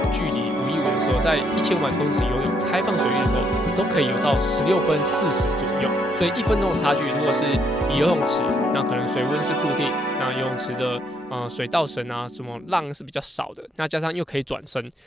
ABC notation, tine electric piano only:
X:1
M:4/4
L:1/16
Q:"Swing 16ths" 1/4=112
K:Edor
V:1 name="Tine electric piano"
[G,A,DF]6 [G,A,DF] z8 z | [CFGB]6 [CFGB] z8 z | [CFAB]6 [CFAB] z8 z | [C^DFA]6 [CDFA] z3 [CDFB] z2 [CDFA] z2 |
[G,A,DF]16- | [G,A,DF]16 |]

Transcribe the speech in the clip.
距离五一五的时候，在一千五百公尺游泳开放水域的时候，都可以有到十六分四十左右。所以一分钟的差距，如果是以游泳池，那可能水温是固定，那游泳池的呃水道绳啊，什么浪是比较少的，那加上又可以转身，